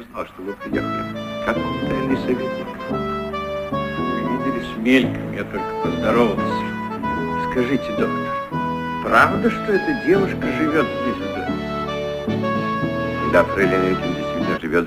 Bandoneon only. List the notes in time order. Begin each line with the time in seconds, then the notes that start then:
0.47 B4
0.60 C#5
0.73 E5
1.15 D5
1.55 C5
2.09 B4
2.23 C5
2.31 B4
2.38 C5
2.66 B4
2.79 C5
2.93 E5
3.33 D5
3.73 C#5
4.26 B4
4.38 C#5
5.57 A4
5.82 D5
6.37 C#5
6.50 B4
6.90 A4
7.02 B4
7.56 D5
7.97 C#5
8.52 B4
9.06 D5
9.19 E5
9.73 G#5
10.12 F#5
10.41 E5
10.67 D5
10.79 C#5
11.21 D5
11.35 F#5
11.46 E5
11.87 D5
12.28 D5
12.43 C#5
13.33 B4
13.49 C#5
13.61 E5
14.02 D5
14.42 C#5